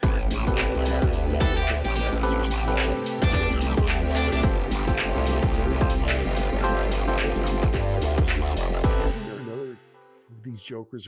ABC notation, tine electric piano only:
X:1
M:4/4
L:1/16
Q:"Swing 16ths" 1/4=109
K:Am
V:1 name="Tine electric piano"
[CGAB] z2 [CGAB]6- [CGAB] [CGAB] z4 z | [CGAB] z2 [CGAB]12- [CGAB] | [FGAc] z2 [FGAc]6- [FGAc] [FGAc] z4 z | [FGAc] z2 [FGAc]12- [FGAc] |
[CGAB]2 z12 z2 |]